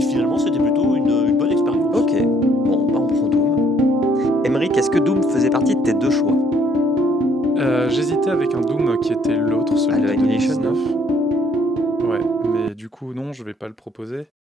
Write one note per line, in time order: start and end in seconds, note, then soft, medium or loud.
0.15 0.30 E4 medium
0.37 0.52 D4 medium
0.59 0.74 D4 medium
0.83 0.98 C4 medium
1.05 1.20 D4 medium
1.28 1.43 D4 medium
1.51 1.66 F4 medium
1.73 1.88 E4 medium
1.97 2.11 D4 medium
2.20 2.34 A#3 medium
2.42 2.57 C4 medium
2.65 2.80 D4 medium
2.89 3.03 E4 medium
3.11 3.26 D4 medium
3.33 3.48 D4 medium
3.57 3.72 A#3 medium
3.79 3.93 C4 medium
4.03 4.17 G4 medium
4.24 4.39 E4 medium
4.48 4.62 E4 medium
4.70 4.85 G4 medium
4.93 5.08 D4 medium
5.16 5.30 E4 medium
5.38 5.53 D4 medium
5.62 5.76 C4 medium
5.84 5.99 E4 medium
6.06 6.21 D4 medium
6.29 6.43 C4 medium
6.52 6.67 E4 medium
6.75 6.89 D4 medium
6.97 7.12 F4 medium
7.21 7.35 C4 medium
7.44 7.58 D4 medium
7.66 7.81 E4 medium
7.89 8.03 F4 medium
8.12 8.26 G4 medium
8.34 8.49 F4 medium
8.57 8.72 E4 medium
8.79 8.94 F4 medium
9.02 9.17 E4 medium
9.25 9.40 D4 medium
9.48 9.63 E4 medium
9.71 9.86 D4 medium
9.94 10.09 C4 medium
10.17 10.32 C4 medium
10.39 10.54 C4 medium
10.63 10.78 F4 medium
10.86 11.00 E4 medium
11.09 11.23 D4 medium
11.31 11.46 E4 medium
11.54 11.68 F4 medium
11.76 11.91 E4 medium
12.00 12.14 F4 medium
12.22 12.36 E4 medium
12.44 12.59 F4 medium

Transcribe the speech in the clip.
finalement c'était plutôt une, une bonne expérience. Ok. Bon, bah on prend Doom. Emmerich, est-ce que Doom faisait partie de tes deux choix? Euh, J'hésitais avec un Doom qui était l'autre, celui Ah, le de Annihilation, là 2019. Ouais, mais du coup, non, je vais pas le proposer.